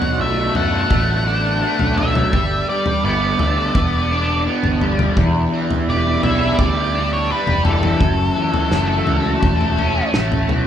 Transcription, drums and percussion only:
0, 0, Header, 1, 2, 480
1, 0, Start_track
1, 0, Key_signature, 2, "minor"
1, 0, Tempo, 709220
1, 1576, Time_signature, 4, 2, 24, 8
1, 7215, End_track
2, 0, Start_track
2, 0, Title_t, "Drums"
2, 12, Note_on_c, 9, 43, 84
2, 79, Note_off_c, 9, 43, 0
2, 373, Note_on_c, 9, 43, 75
2, 440, Note_off_c, 9, 43, 0
2, 612, Note_on_c, 9, 43, 80
2, 614, Note_on_c, 9, 36, 108
2, 680, Note_off_c, 9, 43, 0
2, 681, Note_off_c, 9, 36, 0
2, 1213, Note_on_c, 9, 43, 77
2, 1281, Note_off_c, 9, 43, 0
2, 1337, Note_on_c, 9, 43, 81
2, 1405, Note_off_c, 9, 43, 0
2, 1457, Note_on_c, 9, 43, 76
2, 1457, Note_on_c, 9, 47, 75
2, 1525, Note_off_c, 9, 43, 0
2, 1525, Note_off_c, 9, 47, 0
2, 1578, Note_on_c, 9, 36, 101
2, 1578, Note_on_c, 9, 43, 83
2, 1645, Note_off_c, 9, 36, 0
2, 1646, Note_off_c, 9, 43, 0
2, 1934, Note_on_c, 9, 43, 82
2, 2002, Note_off_c, 9, 43, 0
2, 2296, Note_on_c, 9, 43, 81
2, 2364, Note_off_c, 9, 43, 0
2, 2538, Note_on_c, 9, 36, 117
2, 2539, Note_on_c, 9, 43, 80
2, 2606, Note_off_c, 9, 36, 0
2, 2607, Note_off_c, 9, 43, 0
2, 3138, Note_on_c, 9, 43, 76
2, 3206, Note_off_c, 9, 43, 0
2, 3258, Note_on_c, 9, 43, 71
2, 3326, Note_off_c, 9, 43, 0
2, 3377, Note_on_c, 9, 43, 85
2, 3377, Note_on_c, 9, 47, 74
2, 3445, Note_off_c, 9, 43, 0
2, 3445, Note_off_c, 9, 47, 0
2, 3498, Note_on_c, 9, 36, 105
2, 3499, Note_on_c, 9, 43, 78
2, 3566, Note_off_c, 9, 36, 0
2, 3566, Note_off_c, 9, 43, 0
2, 3861, Note_on_c, 9, 43, 87
2, 3929, Note_off_c, 9, 43, 0
2, 4219, Note_on_c, 9, 43, 83
2, 4287, Note_off_c, 9, 43, 0
2, 4459, Note_on_c, 9, 36, 114
2, 4459, Note_on_c, 9, 43, 86
2, 4526, Note_off_c, 9, 36, 0
2, 4526, Note_off_c, 9, 43, 0
2, 5058, Note_on_c, 9, 43, 82
2, 5126, Note_off_c, 9, 43, 0
2, 5177, Note_on_c, 9, 43, 84
2, 5245, Note_off_c, 9, 43, 0
2, 5299, Note_on_c, 9, 43, 77
2, 5299, Note_on_c, 9, 47, 73
2, 5367, Note_off_c, 9, 43, 0
2, 5367, Note_off_c, 9, 47, 0
2, 5417, Note_on_c, 9, 43, 79
2, 5418, Note_on_c, 9, 36, 103
2, 5485, Note_off_c, 9, 43, 0
2, 5486, Note_off_c, 9, 36, 0
2, 5777, Note_on_c, 9, 43, 85
2, 5845, Note_off_c, 9, 43, 0
2, 5898, Note_on_c, 9, 38, 66
2, 5966, Note_off_c, 9, 38, 0
2, 6138, Note_on_c, 9, 43, 75
2, 6206, Note_off_c, 9, 43, 0
2, 6380, Note_on_c, 9, 36, 109
2, 6380, Note_on_c, 9, 43, 81
2, 6448, Note_off_c, 9, 36, 0
2, 6448, Note_off_c, 9, 43, 0
2, 6503, Note_on_c, 9, 43, 73
2, 6571, Note_off_c, 9, 43, 0
2, 6623, Note_on_c, 9, 43, 74
2, 6691, Note_off_c, 9, 43, 0
2, 6862, Note_on_c, 9, 38, 78
2, 6862, Note_on_c, 9, 47, 69
2, 6929, Note_off_c, 9, 47, 0
2, 6930, Note_off_c, 9, 38, 0
2, 6983, Note_on_c, 9, 43, 86
2, 7050, Note_off_c, 9, 43, 0
2, 7101, Note_on_c, 9, 43, 74
2, 7101, Note_on_c, 9, 47, 77
2, 7169, Note_off_c, 9, 43, 0
2, 7169, Note_off_c, 9, 47, 0
2, 7215, End_track
0, 0, End_of_file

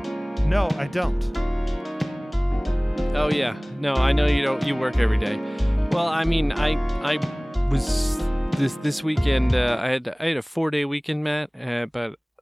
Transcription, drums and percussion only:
0, 0, Header, 1, 2, 480
1, 0, Start_track
1, 0, Key_signature, -5, "minor"
1, 0, Tempo, 652174
1, 993, Time_signature, 4, 2, 24, 8
1, 7199, End_track
2, 0, Start_track
2, 0, Title_t, "Drums"
2, 31, Note_on_c, 9, 42, 73
2, 105, Note_off_c, 9, 42, 0
2, 270, Note_on_c, 9, 42, 79
2, 344, Note_off_c, 9, 42, 0
2, 514, Note_on_c, 9, 42, 93
2, 518, Note_on_c, 9, 38, 119
2, 519, Note_on_c, 9, 40, 94
2, 587, Note_off_c, 9, 42, 0
2, 592, Note_off_c, 9, 38, 0
2, 593, Note_off_c, 9, 40, 0
2, 750, Note_on_c, 9, 42, 65
2, 824, Note_off_c, 9, 42, 0
2, 991, Note_on_c, 9, 42, 98
2, 1064, Note_off_c, 9, 42, 0
2, 1231, Note_on_c, 9, 42, 76
2, 1305, Note_off_c, 9, 42, 0
2, 1364, Note_on_c, 9, 42, 55
2, 1438, Note_off_c, 9, 42, 0
2, 1473, Note_on_c, 9, 42, 90
2, 1481, Note_on_c, 9, 38, 118
2, 1482, Note_on_c, 9, 40, 94
2, 1546, Note_off_c, 9, 42, 0
2, 1555, Note_off_c, 9, 38, 0
2, 1556, Note_off_c, 9, 40, 0
2, 1710, Note_on_c, 9, 42, 66
2, 1783, Note_off_c, 9, 42, 0
2, 1951, Note_on_c, 9, 42, 72
2, 2025, Note_off_c, 9, 42, 0
2, 2191, Note_on_c, 9, 42, 79
2, 2197, Note_on_c, 9, 38, 36
2, 2264, Note_off_c, 9, 42, 0
2, 2271, Note_off_c, 9, 38, 0
2, 2434, Note_on_c, 9, 42, 88
2, 2439, Note_on_c, 9, 38, 117
2, 2440, Note_on_c, 9, 40, 97
2, 2507, Note_off_c, 9, 42, 0
2, 2512, Note_off_c, 9, 38, 0
2, 2513, Note_off_c, 9, 40, 0
2, 2670, Note_on_c, 9, 42, 63
2, 2743, Note_off_c, 9, 42, 0
2, 2911, Note_on_c, 9, 42, 99
2, 2984, Note_off_c, 9, 42, 0
2, 3152, Note_on_c, 9, 42, 76
2, 3226, Note_off_c, 9, 42, 0
2, 3285, Note_on_c, 9, 42, 56
2, 3359, Note_off_c, 9, 42, 0
2, 3394, Note_on_c, 9, 42, 89
2, 3402, Note_on_c, 9, 38, 118
2, 3403, Note_on_c, 9, 40, 93
2, 3467, Note_off_c, 9, 42, 0
2, 3476, Note_off_c, 9, 38, 0
2, 3477, Note_off_c, 9, 40, 0
2, 3630, Note_on_c, 9, 42, 67
2, 3704, Note_off_c, 9, 42, 0
2, 3872, Note_on_c, 9, 42, 72
2, 3946, Note_off_c, 9, 42, 0
2, 4111, Note_on_c, 9, 42, 77
2, 4185, Note_off_c, 9, 42, 0
2, 4355, Note_on_c, 9, 42, 90
2, 4359, Note_on_c, 9, 38, 121
2, 4360, Note_on_c, 9, 40, 93
2, 4428, Note_off_c, 9, 42, 0
2, 4433, Note_off_c, 9, 38, 0
2, 4434, Note_off_c, 9, 40, 0
2, 4591, Note_on_c, 9, 42, 64
2, 4664, Note_off_c, 9, 42, 0
2, 4831, Note_on_c, 9, 42, 95
2, 4905, Note_off_c, 9, 42, 0
2, 5072, Note_on_c, 9, 42, 75
2, 5146, Note_off_c, 9, 42, 0
2, 5205, Note_on_c, 9, 42, 58
2, 5279, Note_off_c, 9, 42, 0
2, 5313, Note_on_c, 9, 42, 90
2, 5322, Note_on_c, 9, 38, 119
2, 5323, Note_on_c, 9, 40, 95
2, 5387, Note_off_c, 9, 42, 0
2, 5396, Note_off_c, 9, 38, 0
2, 5397, Note_off_c, 9, 40, 0
2, 5550, Note_on_c, 9, 42, 67
2, 5623, Note_off_c, 9, 42, 0
2, 5792, Note_on_c, 9, 42, 73
2, 5865, Note_off_c, 9, 42, 0
2, 6030, Note_on_c, 9, 42, 78
2, 6037, Note_on_c, 9, 38, 35
2, 6104, Note_off_c, 9, 42, 0
2, 6111, Note_off_c, 9, 38, 0
2, 6274, Note_on_c, 9, 42, 90
2, 6278, Note_on_c, 9, 38, 113
2, 6279, Note_on_c, 9, 40, 97
2, 6347, Note_off_c, 9, 42, 0
2, 6352, Note_off_c, 9, 38, 0
2, 6353, Note_off_c, 9, 40, 0
2, 6509, Note_on_c, 9, 42, 64
2, 6583, Note_off_c, 9, 42, 0
2, 6750, Note_on_c, 9, 42, 101
2, 6753, Note_on_c, 9, 36, 115
2, 6823, Note_off_c, 9, 42, 0
2, 6827, Note_off_c, 9, 36, 0
2, 6991, Note_on_c, 9, 42, 75
2, 6993, Note_on_c, 9, 36, 105
2, 7064, Note_off_c, 9, 42, 0
2, 7067, Note_off_c, 9, 36, 0
2, 7124, Note_on_c, 9, 42, 56
2, 7198, Note_off_c, 9, 42, 0
2, 7199, End_track
0, 0, End_of_file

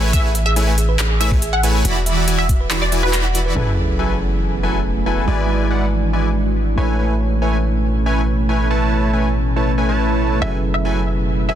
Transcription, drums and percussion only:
0, 0, Header, 1, 2, 480
1, 0, Start_track
1, 0, Key_signature, 3, "major"
1, 0, Tempo, 428571
1, 150, Time_signature, 4, 2, 24, 8
1, 12939, End_track
2, 0, Start_track
2, 0, Title_t, "Drums"
2, 151, Note_on_c, 9, 36, 114
2, 151, Note_on_c, 9, 42, 76
2, 263, Note_off_c, 9, 36, 0
2, 263, Note_off_c, 9, 42, 0
2, 391, Note_on_c, 9, 42, 64
2, 503, Note_off_c, 9, 42, 0
2, 631, Note_on_c, 9, 42, 77
2, 743, Note_off_c, 9, 42, 0
2, 871, Note_on_c, 9, 42, 67
2, 983, Note_off_c, 9, 42, 0
2, 1111, Note_on_c, 9, 39, 115
2, 1111, Note_on_c, 9, 42, 78
2, 1223, Note_off_c, 9, 39, 0
2, 1223, Note_off_c, 9, 42, 0
2, 1351, Note_on_c, 9, 42, 67
2, 1463, Note_off_c, 9, 42, 0
2, 1474, Note_on_c, 9, 36, 56
2, 1586, Note_off_c, 9, 36, 0
2, 1591, Note_on_c, 9, 42, 82
2, 1703, Note_off_c, 9, 42, 0
2, 1830, Note_on_c, 9, 42, 66
2, 1942, Note_off_c, 9, 42, 0
2, 2071, Note_on_c, 9, 42, 78
2, 2183, Note_off_c, 9, 42, 0
2, 2310, Note_on_c, 9, 42, 69
2, 2422, Note_off_c, 9, 42, 0
2, 2550, Note_on_c, 9, 42, 85
2, 2662, Note_off_c, 9, 42, 0
2, 2790, Note_on_c, 9, 36, 60
2, 2791, Note_on_c, 9, 42, 71
2, 2902, Note_off_c, 9, 36, 0
2, 2903, Note_off_c, 9, 42, 0
2, 3031, Note_on_c, 9, 39, 114
2, 3031, Note_on_c, 9, 42, 78
2, 3143, Note_off_c, 9, 39, 0
2, 3143, Note_off_c, 9, 42, 0
2, 3271, Note_on_c, 9, 42, 68
2, 3383, Note_off_c, 9, 42, 0
2, 3510, Note_on_c, 9, 39, 59
2, 3510, Note_on_c, 9, 42, 85
2, 3622, Note_off_c, 9, 39, 0
2, 3622, Note_off_c, 9, 42, 0
2, 3750, Note_on_c, 9, 42, 69
2, 3862, Note_off_c, 9, 42, 0
2, 12939, End_track
0, 0, End_of_file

